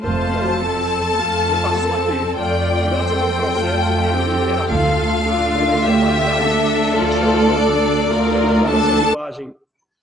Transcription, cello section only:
X:1
M:4/4
L:1/8
Q:1/4=52
K:F
V:1 name="Cello section" clef=bass
F,,2 F,,2 F,,2 F,,2 | D,,2 D,,2 D,,2 D,,2 |]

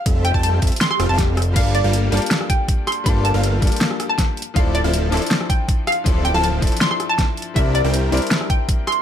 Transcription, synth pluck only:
X:1
M:4/4
L:1/16
Q:1/4=160
K:Dm
V:1 name="Synth pluck"
z2 g a a z3 c' c' z a4 z | f2 d2 z6 g2 z2 c'2 | c'2 a4 z4 z a3 z2 | f2 d2 z6 g2 z2 f2 |
z2 g a a z3 c' c' z a4 z | e2 d2 z6 g2 z2 c'2 |]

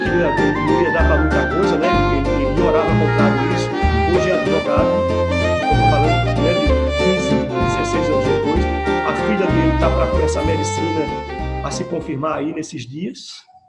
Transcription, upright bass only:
X:1
M:3/4
L:1/8
Q:"Swing" 1/4=191
K:Gm
V:1 name="Upright bass" clef=bass
G,,,6 | D,,6 | G,,,6 | B,,,6 |
E,,6 | F,,6 | B,,,6 | D,,6 |
G,,,6 | D,,6 | C,,4 E,,2 | G,,4 D,,2 |
C,,4 E,,2 | G,,4 D,,2 |]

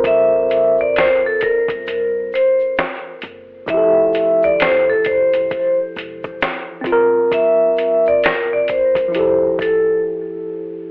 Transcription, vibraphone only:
X:1
M:4/4
L:1/16
Q:"Swing 16ths" 1/4=66
K:F
V:1 name="Vibraphone"
e3 d c A B4 c2 z4 | e3 d c A c3 z6 z | e3 d B d c4 A2 z4 |]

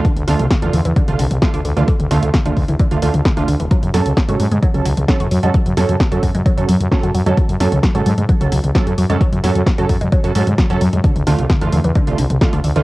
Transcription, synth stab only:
X:1
M:4/4
L:1/16
Q:1/4=131
K:F#m
V:1 name="Synth stab"
z2 [D,A,=F]2 z [D,A,F]2 z2 [D,A,F] z2 [D,A,F]2 z [D,A,F] | z2 [D,A,=F]2 z [D,A,F]2 z2 [D,A,F] [D,A,F] z2 [D,A,F] z2 | z2 [F,CA]2 z [F,CA]2 z2 [F,CA] z2 [F,CA]2 z [F,CA] | z2 [F,CA]2 z [F,CA]2 z2 [F,CA] z2 [F,CA]2 z [F,CA] |
z2 [F,CA]2 z [F,CA]2 z2 [F,CA] z2 [F,CA]2 z [F,CA] | z2 [F,CA]2 z [F,CA]2 z2 [F,CA] [F,CA] z2 [F,CA] z2 | z2 [D,A,=F]2 z [D,A,F]2 z2 [D,A,F] z2 [D,A,F]2 z [D,A,F] |]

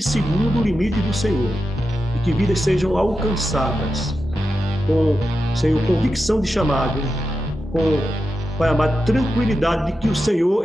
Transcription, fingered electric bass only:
X:1
M:4/4
L:1/8
Q:"Swing" 1/4=70
K:Cdor
V:1 name="Fingered electric bass" clef=bass
D,,, D,,, G,,,2 B,,, A,,, D,,, D,,, | D,,, D,,, G,,,2 B,,, A,,, D,,, D,,, | D,,, D,,, G,,,2 B,,, A,,, D,,, D,,, |]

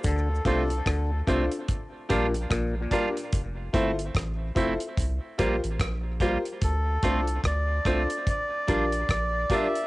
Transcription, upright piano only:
X:1
M:4/4
L:1/8
Q:"Swing 16ths" 1/4=73
K:Dm
V:1 name="Upright piano"
z [DFAc] z [DFAc] z [DFGB] z [DFGB] | z [EFAc] z [EFAc] z [FGBc] z [FGBc] | z [DFAc] z [DFAc] z [DFGB] z [DFGB] |]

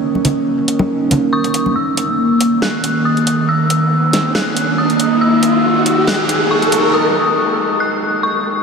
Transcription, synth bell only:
X:1
M:4/4
L:1/8
Q:"Swing 16ths" 1/4=139
K:Ebphr
V:1 name="Synth bell"
z6 [d'e']2 | f'4 g'2 e'2 | f'4 g'2 e'2 | f'4 g'2 d'2 |
e'4 g'2 d'2 |]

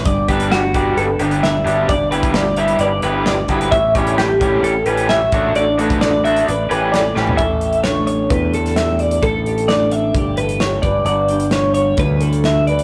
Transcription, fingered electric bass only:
X:1
M:4/4
L:1/8
Q:1/4=131
K:Amix
V:1 name="Fingered electric bass" clef=bass
G,,,4 G,,, G,,,2 G,,, | G,,,4 G,,, G,,,2 G,,, | A,,,4 A,,, A,,,2 A,,, | A,,,4 A,,, A,,,2 A,,, |
A,,,4 E,,4 | A,,,4 G,,,3 G,,, | G,,,4 D,,4 |]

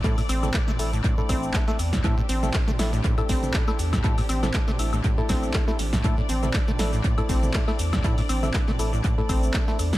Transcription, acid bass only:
X:1
M:4/4
L:1/16
Q:"Swing 16ths" 1/4=120
K:Am
V:1 name="Acid bass" clef=bass
A,, A,, C2 G, A, z A,, A,, A,, C2 G, A, z A,, | A,, A,, C2 G, A, z A,, A,, A,, C2 G, A, z A,, | A,, A,, C2 G, A, z A,, A,, A,, C2 G, A, z A,, | A,, A,, C2 G, A, z A,, A,, A,, C2 G, A, z A,, |
A,, A,, C2 G, A, z A,, A,, A,, C2 G, A, z A,, |]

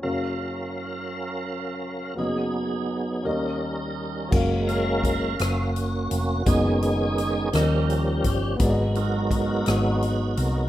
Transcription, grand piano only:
X:1
M:6/8
L:1/8
Q:3/8=56
K:F#
V:1 name="Grand piano"
[CFAe]6 | [B,FGd]3 [C=GAd]3 | [CFAe]6 | [B,FGd]3 [C=GAd]3 |
[B,FG=d^d]6 |]
V:2 name="Grand piano" clef=bass
[F,,,F,,]6 | [F,,,F,,]3 [D,,D,]3 | z6 | z3 D,3 |
G,,3 z3 |]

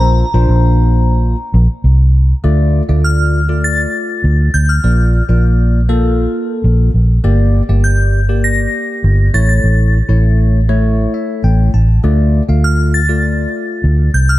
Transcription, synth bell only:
X:1
M:4/4
L:1/16
Q:1/4=100
K:Dm
V:1 name="Synth bell"
b8- b2 z6 | z4 f'4 a'6 g' f'- | f'8- f'3 z4 z | z4 g'4 b'6 a' a'- |
a'8- a'3 z4 z | z4 f'2 a'8 g' f' |]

